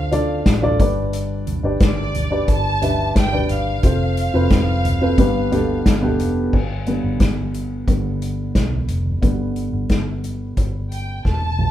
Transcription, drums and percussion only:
0.12 closed hi-hat, floor tom
0.46 kick, snare, closed hi-hat
0.63 floor tom
0.80 kick, closed hi-hat
1.13 closed hi-hat
1.47 closed hi-hat, floor tom
1.80 kick, snare, closed hi-hat
2.15 closed hi-hat, floor tom
2.48 kick, closed hi-hat
2.82 closed hi-hat, floor tom
3.15 kick, snare, closed hi-hat
3.33 floor tom
3.49 closed hi-hat
3.83 kick, closed hi-hat
4.17 closed hi-hat
4.50 kick, snare, closed hi-hat
4.85 closed hi-hat, floor tom
5.18 kick, closed hi-hat
5.52 closed hi-hat, floor tom
5.86 kick, snare, closed hi-hat
6.03 floor tom
6.20 closed hi-hat
6.53 kick, crash
6.86 closed hi-hat
7.20 kick, snare, closed hi-hat
7.54 closed hi-hat
7.88 kick, closed hi-hat
8.22 closed hi-hat
8.55 kick, snare, closed hi-hat
8.72 floor tom
8.88 closed hi-hat
9.05 floor tom
9.23 kick, closed hi-hat
9.56 closed hi-hat
9.89 kick, snare, closed hi-hat
10.24 closed hi-hat
10.57 kick, closed hi-hat
10.92 closed hi-hat
11.25 kick, snare
11.42 high tom
11.59 mid tom

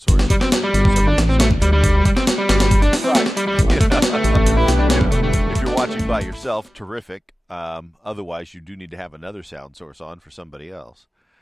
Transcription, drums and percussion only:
0.08 kick, closed hi-hat
0.19 snare
0.30 kick, closed hi-hat
0.41 snare
0.52 snare, closed hi-hat
0.74 closed hi-hat
0.85 kick
0.96 closed hi-hat
1.18 snare, closed hi-hat
1.40 snare, closed hi-hat
1.51 kick
1.62 closed hi-hat
1.84 kick, closed hi-hat
2.05 kick, closed hi-hat
2.17 snare
2.27 snare, closed hi-hat
2.49 snare, closed hi-hat
2.60 snare, closed hi-hat
2.71 kick, closed hi-hat
2.82 closed hi-hat
2.93 snare, open hi-hat
3.15 snare, closed hi-hat
3.26 snare
3.37 closed hi-hat
3.59 kick, closed hi-hat
3.70 snare
3.81 kick, closed hi-hat
3.92 snare
4.02 snare, closed hi-hat
4.24 closed hi-hat
4.35 kick
4.46 closed hi-hat
4.68 snare, closed hi-hat
4.90 snare, closed hi-hat
5.01 kick
5.12 closed hi-hat
5.33 kick, closed hi-hat
5.55 kick, closed hi-hat
5.66 snare
5.77 snare, closed hi-hat
5.99 kick, closed hi-hat
6.21 kick, closed hi-hat
6.32 closed hi-hat
6.43 snare, open hi-hat
6.65 snare, closed hi-hat
6.76 snare
6.87 closed hi-hat

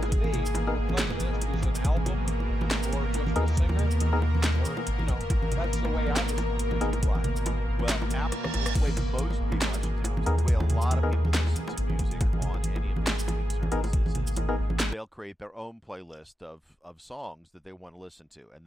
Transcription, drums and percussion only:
0.03 closed hi-hat, high bongo
0.12 kick, closed hi-hat
0.24 high conga
0.33 closed hi-hat, high bongo, low conga
0.46 shaker
0.55 closed hi-hat, high bongo, high conga
0.89 high bongo, high conga
0.98 snare, clap, closed hi-hat, shaker
1.10 high bongo
1.20 closed hi-hat, high conga, shaker
1.41 closed hi-hat, high bongo
1.54 high conga
1.62 kick, closed hi-hat, high bongo
1.75 closed hi-hat, shaker
1.85 kick, closed hi-hat, high bongo
1.97 high conga
2.06 closed hi-hat, high bongo, low conga
2.27 closed hi-hat, high conga
2.40 high bongo
2.61 high bongo, high conga
2.71 snare, clap, closed hi-hat
2.83 shaker
2.92 closed hi-hat, high bongo, high conga
3.14 closed hi-hat, high bongo
3.26 high conga
3.36 closed hi-hat
3.48 closed hi-hat, high bongo
3.57 kick, closed hi-hat
3.69 high bongo, high conga
3.79 closed hi-hat, low conga
3.91 shaker
4.00 closed hi-hat, high bongo, high conga
4.22 high bongo
4.35 high conga
4.44 snare, clap, closed hi-hat, shaker
4.55 high bongo
4.65 closed hi-hat, high conga, shaker
4.77 high bongo
4.87 closed hi-hat
4.99 high conga
5.08 kick, closed hi-hat, high bongo
5.21 closed hi-hat
5.30 kick, closed hi-hat, high bongo
5.42 high conga
5.52 closed hi-hat, low conga
5.64 high bongo
5.73 closed hi-hat, high conga
5.85 high bongo
6.07 high conga
6.16 snare, clap, closed hi-hat, high bongo
6.28 shaker
6.38 closed hi-hat, high bongo, high conga
6.59 closed hi-hat
6.71 high bongo, high conga
6.81 closed hi-hat
6.93 closed hi-hat, high bongo
7.03 kick, closed hi-hat
7.15 high conga
7.24 closed hi-hat, high bongo, low conga
7.36 shaker
7.46 closed hi-hat, high bongo, high conga
7.79 high bongo, high conga
7.89 snare, clap, closed hi-hat, shaker
8.02 high bongo
8.10 closed hi-hat, high conga, shaker
8.32 cross-stick, closed hi-hat, high bongo
8.44 cross-stick, high conga
8.54 closed hi-hat, high bongo
8.66 cross-stick, closed hi-hat, shaker
8.75 kick, closed hi-hat, crash, high bongo
8.88 high conga
8.97 closed hi-hat, high bongo, low conga
9.18 closed hi-hat, high conga
9.30 high bongo
9.52 high bongo, high conga
9.62 snare, clap, closed hi-hat
9.74 shaker
9.83 closed hi-hat, high bongo, high conga
10.04 closed hi-hat, high bongo
10.17 high conga
10.26 closed hi-hat
10.38 closed hi-hat, high bongo
10.48 kick, closed hi-hat
10.60 high bongo, high conga
10.70 closed hi-hat, low conga
10.82 shaker
10.91 closed hi-hat, high bongo, high conga
11.13 high bongo
11.25 high conga
11.34 snare, clap, closed hi-hat, shaker
11.47 high bongo
11.56 closed hi-hat, high conga, shaker
11.68 high bongo
11.78 closed hi-hat
11.90 high conga
11.99 kick, closed hi-hat, high bongo
12.11 closed hi-hat
12.21 kick, closed hi-hat, high bongo
12.33 high conga
12.42 closed hi-hat, low conga
12.54 high bongo
12.64 closed hi-hat, high conga
12.76 high bongo
12.96 high conga
13.07 snare, clap, closed hi-hat, high bongo
13.19 shaker
13.28 closed hi-hat, high bongo, high conga
13.50 closed hi-hat
13.63 high bongo, high conga
13.72 closed hi-hat
13.84 closed hi-hat, high bongo
13.93 kick, closed hi-hat
14.06 high conga
14.15 closed hi-hat, high bongo, low conga
14.27 shaker
14.36 closed hi-hat, high bongo, high conga
14.70 high bongo, high conga
14.80 snare, clap, closed hi-hat, shaker

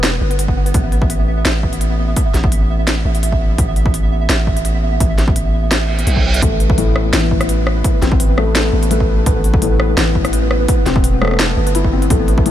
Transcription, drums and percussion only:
0.03 snare, closed hi-hat
0.31 closed hi-hat
0.39 closed hi-hat
0.48 kick
0.66 closed hi-hat
0.74 kick, closed hi-hat
0.92 closed hi-hat
1.02 kick
1.10 closed hi-hat
1.45 snare, closed hi-hat
1.63 kick
1.73 closed hi-hat
1.81 closed hi-hat
2.16 kick, closed hi-hat
2.34 snare, closed hi-hat
2.44 kick
2.52 closed hi-hat
2.87 snare, closed hi-hat
3.15 closed hi-hat
3.23 closed hi-hat
3.32 kick
3.58 kick, closed hi-hat
3.76 closed hi-hat
3.86 kick
3.94 closed hi-hat
4.29 snare, closed hi-hat
4.47 kick
4.57 closed hi-hat
4.65 closed hi-hat
5.00 kick, closed hi-hat
5.18 snare, closed hi-hat
5.28 kick
5.36 closed hi-hat
5.71 snare, closed hi-hat
5.99 closed hi-hat
6.07 closed hi-hat
6.16 kick
6.34 closed hi-hat
6.42 kick, closed hi-hat
6.60 closed hi-hat
6.70 kick
6.78 closed hi-hat
6.96 cross-stick
7.13 snare, closed hi-hat
7.31 kick
7.41 cross-stick, closed hi-hat
7.49 closed hi-hat
7.67 cross-stick
7.84 kick, closed hi-hat
8.02 snare, closed hi-hat
8.12 kick
8.20 closed hi-hat
8.38 cross-stick
8.55 snare, closed hi-hat
8.83 closed hi-hat
8.91 closed hi-hat
9.00 kick
9.26 kick, closed hi-hat
9.44 closed hi-hat
9.54 kick
9.62 closed hi-hat
9.80 cross-stick
9.97 snare, closed hi-hat
10.15 kick
10.25 cross-stick, closed hi-hat
10.33 closed hi-hat
10.51 cross-stick
10.68 kick, closed hi-hat
10.86 snare, closed hi-hat
10.96 kick
11.04 closed hi-hat
11.22 cross-stick
11.25 cross-stick
11.28 cross-stick
11.31 cross-stick
11.34 cross-stick
11.37 cross-stick, snare, closed hi-hat
11.67 closed hi-hat
11.75 closed hi-hat
11.84 kick
12.02 closed hi-hat
12.10 kick, closed hi-hat
12.28 closed hi-hat
12.38 kick
12.46 closed hi-hat

